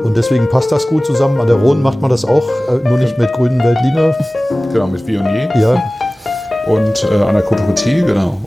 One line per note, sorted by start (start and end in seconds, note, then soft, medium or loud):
0.00 0.15 D#3 medium
0.00 0.15 G3 medium
0.00 0.16 D4 medium
0.00 0.24 A#4 medium
0.22 0.39 C5 medium
0.39 0.61 A#4 medium
0.60 0.75 A4 medium
0.76 0.98 A4 medium
0.98 1.14 A#4 medium
1.14 1.34 C5 medium
1.36 1.52 A#4 medium
1.50 2.59 G#2 medium
1.50 2.60 F#3 soft
1.50 2.60 C4 medium
1.50 1.87 G#4 medium
2.27 2.49 A#4 medium
2.48 2.87 C5 medium
2.85 3.20 D5 medium
3.23 3.58 D#5 medium
3.60 3.76 F5 loud
3.76 3.98 F#5 loud
3.97 4.36 D#5 medium
4.35 4.70 C#5 medium
4.50 5.59 C#3 medium
4.50 5.59 F3 soft
4.50 5.60 C4 medium
5.20 5.26 F5 medium
5.25 5.52 D#5 medium
5.50 5.77 F5 medium
5.76 5.99 G#5 loud
6.01 6.06 G5 loud
6.26 6.52 F5 medium
6.51 6.77 D#5 medium
6.76 7.02 C#5 medium
7.02 7.27 C5 medium
7.27 7.52 C#5 medium
7.51 8.18 F3 medium
7.51 8.18 G#3 medium
7.51 8.18 D#4 medium
7.51 7.78 D#5 medium
7.77 8.02 D5 medium
8.02 8.18 C5 medium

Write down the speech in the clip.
Und deswegen passt das gut zusammen. An der Rhone macht man das auch, äh, nur nicht mit grünen Veltliner. Genau, mit Viognier Ja, und äh, an der Côte Rôtie, genau.